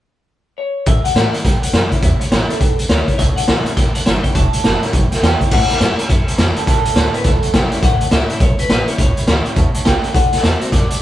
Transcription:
0.58 C#5
0.86 A1 A2 E5, kick, closed hi-hat
1.04 F#5, muted upright bass stroke, closed hi-hat
1.14 A2 E3 G3 C#4 E4, snare, closed hi-hat
1.33 muted upright bass stroke, closed hi-hat
1.45 E2 G2 G5, kick, snare, closed hi-hat
1.62 F#5, muted upright bass stroke, closed hi-hat
1.73 F#2 E3 G3 C#4 E4, snare, closed hi-hat
1.91 C#4 E4, kick, closed hi-hat
2.02 E2 A2 E5, kick, closed hi-hat
2.20 C#5, muted upright bass stroke, closed hi-hat
2.31 A1 E3 G3 C#4 E4, snare, closed hi-hat
2.49 C#4 E4 A4, closed hi-hat
2.60 E2, kick, closed hi-hat
2.79 closed hi-hat
2.89 D2 E3 G3 C#4 E4 C#5, snare, closed hi-hat
3.08 muted upright bass stroke, kick, closed hi-hat
3.18 C#2 A2 C#5 E5 A5, kick, closed hi-hat
3.36 C#5 E5 F#5 A5, muted upright bass stroke, closed hi-hat
3.47 B1 E3 G3 C#4 E4 C#5 E5 A5, snare, closed hi-hat
3.65 C#4 E4 C#5 E5 A5, muted upright bass stroke, closed hi-hat
3.77 A1 E2 C#5 E5 G5 A5, kick, snare, closed hi-hat
3.94 C#5 E5 F#5 A5, muted upright bass stroke, closed hi-hat
4.05 G1 E3 G3 C#4 E4 C#5 E5 A5, snare, closed hi-hat
4.23 C#4 E4 C#5 E5 F#5 G5, kick, closed hi-hat
4.34 E1 A2 C#5 E5 A5, kick, closed hi-hat
4.52 C#5 E5 A5, closed hi-hat
4.63 F#1 E3 G3 C#4 E4 C#5 A5, snare, closed hi-hat
4.81 C#4 E4 C#5 E5 F#5, muted upright bass stroke, snare, closed hi-hat
4.93 G1 E2 C#5 E5 G5, kick, closed hi-hat
5.11 C#5 E5 G5, snare, closed hi-hat
5.22 E2 E3 G3 C#4 E4 C#5 E5 G5 A5, snare, closed hi-hat
5.40 C#4 E4 C#5 E5 A5, kick, closed hi-hat
5.51 A2 C#5 E5 F#5 A5, kick, snare, crash
5.70 C#5 E5 B5, snare, closed hi-hat
5.80 G2 E3 G3 C#4 E4 C#5 E5 F#5, snare, closed hi-hat
5.98 C#4 E4 C#5 E5 A5, muted upright bass stroke, closed hi-hat
6.09 E2 F#2 C#5 E5 A5, kick, closed hi-hat
6.28 C#5 E5 A5, muted upright bass stroke, closed hi-hat
6.38 F2 E3 G3 C#4 E4 C#5 E5 A5, snare, closed hi-hat
6.56 C#4 E4 A4 C#5 E5 G5, muted upright bass stroke, closed hi-hat
6.67 E2 A2 A4 C#5 E5 A5, kick, snare, closed hi-hat
6.84 C#5 E5, closed hi-hat
6.95 D2 E3 G3 C#4 E4 C#5 E5 A5, snare, closed hi-hat
7.13 C#4 E4 B4 C#5 E5 G5, closed hi-hat
7.24 C#2 E2 A4 C#5 E5 A5, kick, snare, closed hi-hat
7.42 C#5 E5 F#5, muted upright bass stroke, closed hi-hat
7.53 B1 E3 G3 C#4 E4 C#5 E5 G5 A5, kick, snare, closed hi-hat
7.72 C#4 E4 C#5 E5 A5, muted upright bass stroke, closed hi-hat
7.82 A1 A2 C#5 E5 F#5 G5, kick, snare, closed hi-hat
8.01 C#5 E5 A5, muted upright bass stroke, closed hi-hat
8.11 C#2 E3 G3 C#4 E4 C#5 E5 A5, snare, closed hi-hat
8.29 C#4 E4 C#5 E5 A5, muted upright bass stroke, closed hi-hat
8.40 B1 E2 C#5 E5 A5, kick, closed hi-hat
8.58 B4 C#5 E5 A5, muted upright bass stroke, closed hi-hat
8.69 A1 E3 G3 C#4 E4 B4 C#5 E5 A5, snare, closed hi-hat
8.87 C#4 E4 C#5 E5 A5, muted upright bass stroke, closed hi-hat
8.98 C#2 A2 C#5 E5 A5, kick, closed hi-hat
9.17 C#5 E5 B5, muted upright bass stroke, closed hi-hat
9.27 D2 E3 G3 C#4 E4 C#5 E5 A5, snare, closed hi-hat
9.45 C#4 E4 C#5 E5 G5, closed hi-hat
9.55 E2 B2 C#5 E5 A5, kick, closed hi-hat
9.74 C#5 E5 A5, muted upright bass stroke, closed hi-hat
9.85 C#2 C#3 C#5 G5 B5, kick, snare, closed hi-hat
10.04 C#5 E5 A5, muted upright bass stroke, closed hi-hat
10.14 D2 D3 D5 F#5 A5, kick, closed hi-hat
10.31 D5 F#5 A5, snare, closed hi-hat
10.43 E2 D3 A3 C4 F#4 D5 E5 F#5 C6, snare, closed hi-hat
10.61 C4 F#4 D5 F#5 C6, muted upright bass stroke, closed hi-hat
10.72 F#2 A2 D5 F#5 A5, kick, snare, closed hi-hat
10.89 D5 F#5 A5, muted upright bass stroke, closed hi-hat

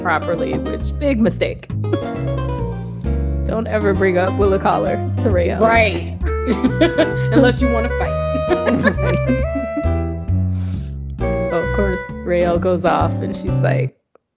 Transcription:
Already playing: F#2 F#3 A#3 D#4
0.22 D4 D5
0.33 D2
0.38 C4 C5
0.65 D#4 D#5
0.80 C#2
1.25 A#1
1.55 muted upright bass stroke
1.70 G#1
1.84 G#4
1.93 C#5
2.00 E3 A#3 C#4, muted upright bass stroke
2.06 F5
2.15 C2 E5
2.27 C#5
2.38 C5
2.49 B4
2.59 A#1 A#4
2.72 G4
3.04 C#2 E3 A#3 C#4
3.49 F2
3.81 D#3 D#4
3.95 G2 F3 G3 D#4 G4
4.27 C4 C5
4.40 D#2 D4
4.44 D5
4.72 D#4 D#5
4.85 G2 F4 F5
5.17 F3 B3 D4
5.30 E2
5.62 F3 B3 D4
5.75 F2
6.21 D2
6.26 A4
6.52 G3 B3 E4 G4 A4
6.66 B1 B4
6.81 G1
6.96 E1 G3 B3 E4 A4
7.11 C2
7.57 C#2
7.62 C#5
7.90 B4
8.01 D#2
8.05 D#5
8.47 F2 B3 F4 A#4
8.94 C2 D5
9.27 C5
9.38 D2
9.44 E5
9.83 E2 B3 E4 G4
10.28 F#2
10.74 C#2
11.19 A#1 F#3 A#3 E4 G4
11.23 C#5
11.49 B4, muted upright bass stroke
11.63 B1
11.94 muted upright bass stroke
12.09 D2
12.40 F#3 A3 D4
12.54 F#2
12.85 F#3 C4 D4, muted upright bass stroke
13.00 G#2
13.31 muted upright bass stroke
13.47 C3 F#3 C4 D4

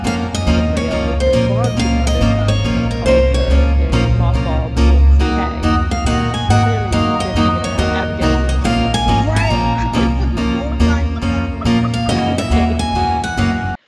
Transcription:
0.03 F2 F3 A#3 C#4 F4 A#4 F5
0.34 D#5
0.46 D#2 F3 A#3 C#4 F4 A#4
0.77 C#5
0.89 C#2 F3 A#3 C#4 F4 A#4
1.20 C5
1.32 A#1 F3 A#3 C#4 F4 A#4
1.64 D#5
1.75 C#2 F3 A#3 C#4 F4 A#4
1.79 F5
2.07 D#5
2.19 G#1 F3 A#3 C#4 F4 A#4
2.48 C#5
2.62 A#1 F3 A#3 C#4 F4 A#4
2.91 A#4
3.05 C2 F3 A#3 C#4 F4 A#4 C5
3.34 C#5
3.47 C#2 F3 A#3 C#4
3.51 F4 A#4
3.90 A#1 F3 A#3 C#4 F4 A#4
4.33 C2 F3 A#3 C#4 F4 A#4
4.76 C#2 F3 A#3 C#4 F4 A#4
5.19 D#2 D#3 A#3 D#4 F#4 A#4
5.62 F2 D#3 A#3 D#4 F#4 A#4
5.91 F5
6.04 A#2 D#3 A#3 D#4 F#4 A#4 F#5
6.34 G#5
6.48 G#2 D#3 A#3 D#4 F#4 A#4 F#5
6.76 muted upright bass stroke
6.91 F#2 D#3 A#3 D#4 F#4 A#4 F5
7.20 D#5
7.34 F2 D#3 A#3 D#4 F#4 A#4
7.64 C#5
7.77 D#2 D#3 A#3 D#4 F#4 A#4 D#5
8.20 C2 D#3 A#3 D#4 F#4 A#4
8.49 D#5
8.64 A#1 F3 A#3 C#4 F4 A#4 F5
8.94 G#5
9.06 G#1 F3 A#3 C#4 F4 A#4
9.36 A#5
9.49 A#1 F3 A#3 C#4 F4 A#4
9.92 C2 F3 A#3 C#4 F4 A#4
10.35 C#2 F3 A#3 C#4 F4 A#4
10.79 D#2 F3 A#3 C#4 F4 A#4
11.22 F2 F3 A#3 C#4 F4 A#4
11.64 A#2 F3 A#3 C#4 F4 A#4
11.94 F5
12.07 F#2 C#3 E3 A#3 C#4 F#4 D#5
12.38 E5
12.50 D#2 C#3 E3 A#3 C#4 F#4
12.79 G#5
12.93 E2 C#3 E3 A#3 C#4 F#4
13.24 F#5
13.37 F#2 C#3 E3 A#3 C#4 F#4
13.66 muted upright bass stroke

